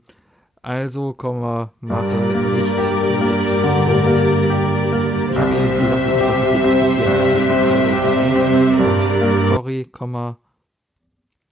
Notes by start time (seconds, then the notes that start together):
1.90 G2 G3 G4 A#4 D5
2.34 A#3
2.78 G4
3.21 A#3
3.64 D3
4.07 A#3
4.50 G4
4.93 A#3
5.35 C2 C3 G3 G4 C5 E5
5.78 C4
6.21 G4
6.64 C4
7.06 G2
7.50 C4
7.93 G4
8.36 C4
8.78 G2 G3 G4 A#4 D5
9.21 A#3